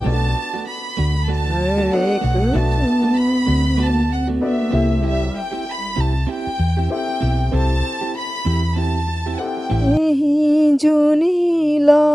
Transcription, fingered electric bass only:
X:1
M:4/4
L:1/8
Q:"Swing 16ths" 1/4=96
K:Bphr
V:1 name="Fingered electric bass" clef=bass
B,,, z2 D,,3 z B,,, | B,,, z2 D,,3 z C,,- | C,, z2 C,, z E,, z B,,, | C,, z2 E,,3 z A,,, |]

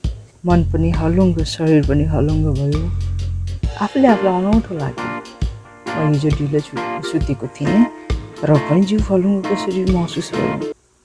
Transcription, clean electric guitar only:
X:1
M:4/4
L:1/8
Q:"Swing 16ths" 1/4=67
K:Gm
V:1 name="Clean electric guitar"
z8 | z [B,DF] z [B,DF] z [B,DF] z [B,DF] | z [A,EF] z [A,EF] z [A,EF] z [A,EF] |]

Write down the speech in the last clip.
मन पनि हलुङ्गो शरीर पनि हलुङ्गो भयो। आफूले आफूलाई अनौठो लाग्यो। म हिजो ढिलो छु सुतेको थिएँ र पनि जिउ हलुङ्गो कसरी महसुस भयो?